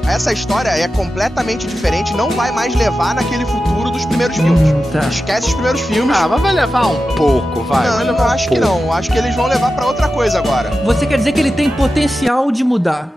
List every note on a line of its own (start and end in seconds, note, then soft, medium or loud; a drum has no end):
0.00 0.73 B1 medium
0.00 0.31 B2 medium
0.00 0.31 F#3 medium
0.00 0.31 B3 medium
0.00 1.36 D#5 medium
0.00 kick loud
0.00 closed hi-hat medium
0.04 0.30 D#4 medium
0.04 0.29 F#4 medium
0.30 0.48 B3 soft
0.30 0.49 D#4 soft
0.30 0.48 F#4 medium
0.30 closed hi-hat medium
0.48 0.76 B2 medium
0.48 0.76 F#3 medium
0.48 0.77 B3 medium
0.48 0.76 D#4 medium
0.48 0.74 F#4 medium
0.48 snare loud
0.48 closed hi-hat medium
0.76 0.93 B3 soft
0.76 0.94 D#4 medium
0.76 0.94 F#4 medium
0.76 closed hi-hat medium
0.93 1.63 F#1 medium
0.93 1.21 F#3 medium
0.93 1.22 B3 medium
0.93 1.21 D#4 medium
0.93 1.19 F#4 medium
0.93 kick loud
0.93 closed hi-hat medium
1.21 1.38 B3 soft
1.21 1.39 D#4 soft
1.21 1.39 F#4 soft
1.21 closed hi-hat medium
1.38 1.66 B2 medium
1.38 1.67 F#3 medium
1.38 1.67 B3 medium
1.38 1.66 D#4 medium
1.38 1.64 F#4 medium
1.38 snare soft
1.66 1.83 B3 soft
1.66 1.84 D#4 soft
1.66 1.84 F#4 medium
1.66 snare medium
1.76 snare medium
1.83 2.54 E2 medium
1.83 2.12 E3 medium
1.83 2.12 B3 medium
1.83 2.12 E4 medium
1.83 2.10 G#4 medium
1.83 2.14 G#4 medium
1.83 kick loud
1.83 closed hi-hat medium
2.11 2.28 B3 soft
2.11 2.28 E4 soft
2.11 2.29 G#4 medium
2.11 2.31 B4 medium
2.11 closed hi-hat medium
2.28 2.57 E3 medium
2.28 2.57 B3 medium
2.28 2.56 E4 medium
2.28 2.54 G#4 medium
2.28 2.75 G#4 medium
2.28 snare loud
2.28 closed hi-hat medium
2.55 2.72 B3 soft
2.55 2.73 E4 soft
2.55 2.74 G#4 medium
2.55 closed hi-hat medium
2.73 3.45 B1 medium
2.73 3.02 E3 medium
2.73 3.02 B3 medium
2.73 3.01 E4 medium
2.73 3.00 G#4 medium
2.73 3.20 G#4 medium
2.73 kick loud
2.73 closed hi-hat medium
3.01 3.19 B3 soft
3.01 3.19 E4 soft
3.01 3.20 G#4 soft
3.01 closed hi-hat medium
3.19 3.47 E3 medium
3.19 3.48 B3 medium
3.19 3.47 E4 medium
3.19 3.46 G#4 medium
3.19 3.46 B4 medium
3.19 snare loud
3.19 closed hi-hat medium
3.47 3.64 B3 soft
3.47 3.65 E4 soft
3.47 3.65 G#4 medium
3.47 4.35 G#4 medium
3.47 kick medium
3.47 closed hi-hat medium
3.65 4.35 E2 medium
3.65 3.93 E3 medium
3.65 3.93 B3 medium
3.65 3.92 E4 medium
3.65 3.91 G#4 medium
3.65 kick loud
3.65 closed hi-hat medium
3.92 4.10 B3 soft
3.92 4.11 E4 soft
3.92 4.11 G#4 medium
3.92 closed hi-hat medium
4.11 4.39 E3 medium
4.11 4.39 B3 medium
4.11 4.38 E4 medium
4.11 4.37 G#4 medium
4.11 snare loud
4.11 closed hi-hat medium
4.38 4.56 B3 soft
4.38 4.56 E4 soft
4.38 4.56 G#4 soft
4.38 4.81 C#5 medium
4.38 closed hi-hat medium
4.55 5.26 B1 medium
4.55 4.84 E3 medium
4.55 4.84 B3 medium
4.55 4.83 E4 medium
4.55 4.82 G#4 medium
4.55 kick loud
4.55 closed hi-hat medium
4.83 5.00 B3 soft
4.83 5.01 E4 soft
4.83 5.01 G#4 medium
4.83 closed hi-hat medium
5.00 5.29 E3 medium
5.00 5.29 B3 medium
5.00 5.28 E4 medium
5.00 5.26 G#4 medium
5.00 snare medium
5.00 closed hi-hat medium
5.28 5.45 B3 soft
5.28 5.45 E4 medium
5.28 5.46 G#4 medium
5.28 closed hi-hat medium
5.43 6.16 E2 medium
5.43 5.74 E3 medium
5.43 5.74 B3 medium
5.43 5.73 E4 medium
5.43 5.47 A#4 medium
5.43 kick loud
5.43 closed hi-hat medium
5.47 5.72 G#4 medium
5.47 5.73 B4 medium
5.73 5.91 B3 soft
5.73 5.92 E4 soft
5.73 5.92 G#4 medium
5.73 5.80 C#5 medium
5.73 closed hi-hat medium
5.91 6.19 E3 medium
5.91 6.20 B3 medium
5.91 6.19 E4 medium
5.91 6.17 G#4 medium
5.91 6.35 B4 medium
5.91 snare loud
5.91 closed hi-hat medium
6.18 6.36 B3 soft
6.18 6.37 E4 soft
6.18 6.37 G#4 medium
6.18 closed hi-hat medium
6.36 7.07 B1 medium
6.36 6.65 E3 medium
6.36 6.65 B3 medium
6.36 6.65 E4 medium
6.36 6.63 G#4 medium
6.36 6.79 B4 medium
6.36 kick loud
6.36 closed hi-hat medium
6.64 6.82 B3 soft
6.64 6.82 E4 soft
6.64 6.83 G#4 soft
6.64 closed hi-hat medium
6.80 7.10 E3 medium
6.80 7.10 B3 medium
6.80 7.10 E4 medium
6.80 7.09 G#4 medium
6.80 7.08 C#5 medium
6.80 snare loud
6.80 closed hi-hat medium
7.09 7.28 B3 soft
7.09 7.28 E4 soft
7.09 7.28 G#4 medium
7.09 8.00 B4 medium
7.09 kick medium
7.09 closed hi-hat medium
7.28 7.63 E2 medium
7.28 7.55 E3 medium
7.28 7.56 B3 medium
7.28 7.55 E4 medium
7.28 7.54 G#4 medium
7.28 kick loud
7.28 closed hi-hat medium
7.55 7.72 B3 soft
7.55 7.73 E4 soft
7.55 7.73 G#4 soft
7.55 closed hi-hat medium
7.72 8.12 F#2 medium
7.72 8.00 E3 medium
7.72 8.01 B3 medium
7.72 8.01 E4 medium
7.72 8.00 G#4 medium
7.72 snare loud
7.72 closed hi-hat medium
8.00 8.18 B3 soft
8.00 8.19 E4 soft
8.00 8.19 G#4 medium
8.00 8.43 E5 medium
8.00 closed hi-hat medium
8.18 8.57 E2 medium
8.18 8.46 E3 medium
8.18 8.46 B3 medium
8.18 8.46 E4 medium
8.18 8.45 G#4 medium
8.18 kick loud
8.18 closed hi-hat medium
8.46 8.63 B3 soft
8.46 8.64 E4 soft
8.46 8.64 G#4 medium
8.46 closed hi-hat medium
8.63 9.02 D#2 medium
8.63 8.92 E3 medium
8.63 8.92 B3 medium
8.63 8.92 E4 medium
8.63 8.90 G#4 loud
8.63 snare loud
8.63 closed hi-hat medium
8.91 9.09 B3 soft
8.91 9.10 E4 soft
8.91 9.09 G#4 medium
8.91 closed hi-hat medium
9.09 9.79 D2 medium
9.09 9.37 D3 medium
9.09 9.37 E3 medium
9.09 9.37 A3 medium
9.09 9.37 D4 medium
9.09 9.35 F#4 medium
9.09 9.37 F#5 loud
9.09 kick loud
9.09 closed hi-hat medium
9.37 9.54 A3 soft
9.37 9.54 D4 soft
9.37 9.54 F#4 medium
9.37 9.82 F#5 loud
9.37 closed hi-hat medium
9.54 9.82 D3 medium
9.54 9.82 E3 medium
9.54 9.82 A3 medium
9.54 9.81 D4 medium
9.54 9.80 F#4 medium
9.54 snare loud
9.54 closed hi-hat medium
9.81 9.98 A3 soft
9.81 9.99 D4 soft
9.81 9.99 F#4 medium
9.81 9.99 D5 medium
9.81 closed hi-hat medium
9.98 10.69 A1 medium
9.98 10.27 E3 medium
9.98 10.27 A3 medium
9.98 10.28 D4 medium
9.98 10.26 F#4 medium
9.98 10.26 D5 medium
9.98 kick loud
9.98 closed hi-hat medium
10.27 10.45 A3 soft
10.27 10.45 D4 soft
10.27 10.45 F#4 soft
10.27 10.44 E5 medium
10.27 closed hi-hat medium
10.44 10.73 D3 medium
10.44 10.73 E3 medium
10.44 10.73 A3 medium
10.44 10.73 D4 medium
10.44 10.72 F#4 medium
10.44 10.71 D5 medium
10.44 snare medium
10.44 closed hi-hat medium
10.72 10.90 D4 soft
10.72 10.90 F#4 medium
10.72 10.89 C#5 medium
10.72 kick medium
10.72 closed hi-hat medium
10.76 10.89 A3 soft
10.89 11.25 D2 medium
10.89 11.17 D3 medium
10.89 11.18 E3 medium
10.89 11.18 A3 medium
10.89 11.18 D4 medium
10.89 11.16 F#4 medium
10.89 11.58 D5 medium
10.89 kick loud
10.89 closed hi-hat medium
11.17 11.35 A3 soft
11.17 11.36 D4 soft
11.17 11.35 F#4 soft
11.17 closed hi-hat medium
11.35 11.74 E2 medium
11.35 11.63 D3 medium
11.35 11.63 E3 medium
11.35 11.63 A3 medium
11.35 11.62 D4 medium
11.35 11.61 F#4 medium
11.35 snare loud
11.35 closed hi-hat medium
11.62 11.80 A3 soft
11.62 11.81 D4 medium
11.62 11.80 F#4 medium
11.62 11.80 A4 medium
11.62 11.80 C#5 medium
11.62 closed hi-hat medium
11.80 12.19 D2 medium
11.80 12.08 E3 medium
11.80 12.08 A3 medium
11.80 11.95 D4 medium
11.80 12.08 D4 medium
11.80 12.06 F#4 medium
11.80 11.95 B4 medium
11.80 kick loud
11.80 closed hi-hat medium
11.96 12.28 A4 medium
12.07 12.25 A3 soft
12.07 12.25 D4 medium
12.07 12.26 F#4 medium
12.07 closed hi-hat medium
12.25 12.28 D3 medium